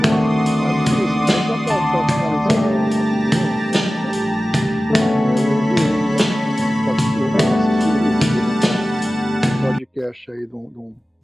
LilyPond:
<<
  \new Staff \with { instrumentName = "Analog synth pad" } { \time 6/8 \key d \major \tempo 4. = 49 <fis' d'' c''' ees'''>2. | <g' a'' bes''>2. | <a' cis'' b''>2. | <g fis'' a''>2. | }
  \new Staff \with { instrumentName = "Tine electric piano" } { \time 6/8 \key d \major r2 a''8 d''8 | r2. | r2. | r2. | }
  \new Staff \with { instrumentName = "Tine electric piano" } { \time 6/8 \key d \major <ees a c' d' fis'>2. | <g a bes d' g'>2. | <d a b cis' fis'>2. | <g a b d' fis'>2. | }
  \new Staff \with { instrumentName = "Analog synth bass" } { \clef bass \time 6/8 \key d \major d,4 ees,8 d,8 d,4 | g,,4 a,,4 bes,,8 e,,8 | fis,,4 b,,8 a,,8 a,,4 | e,,4 fis,,4 g,,8 cis,8 | }
  \new DrumStaff \with { instrumentName = "Drums" } \drummode { \time 6/8 <hh bd>8 hh8 <hh bd>8 <hh sn>8 hh8 <hh bd>8 | <hh bd>8 hh8 <hh bd>8 <hh sn>8 hh8 <hh bd>8 | <hh bd>8 hh8 <hh bd>8 <hh sn>8 hh8 <hh bd>8 | <hh bd>8 hh8 <hh bd>8 <hh sn>8 hh8 <hh bd>8 | }
>>